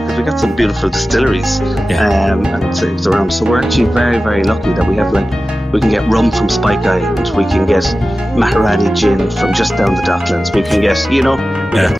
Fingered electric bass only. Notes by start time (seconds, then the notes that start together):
Already playing: D#2
0.59 A#1
0.92 A#1
1.09 G#1
1.93 D#2
2.44 F2
3.28 E2
3.62 E2
3.79 D#2
4.63 A#1
5.14 C2
5.99 B1
6.32 B1
6.49 A#1
7.33 F2
7.84 A#1
8.68 F2
9.02 C2
9.19 A#1
10.03 F2
10.54 D#2
11.38 G2
11.71 G2
11.89 G#2